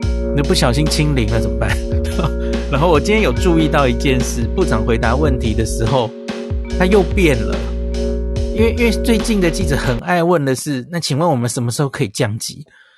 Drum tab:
HH |o-o-o-o-o-o-o-o-|o-oxo-o-o-o-o-o-|oo-oo-o-o-o-o-o-|
SD |----o-------oo-o|-o--o-------o-o-|-o--o-------oo-o|
BD |o-------oo----o-|o----o---oo----o|--o-----oo----o-|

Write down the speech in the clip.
那不小心清零了怎么办？然后我今天有注意到一件事，部长回答问题的时候。他又变了，因为因为最近的记者很爱问的是，那请问我们什么时候可以降级？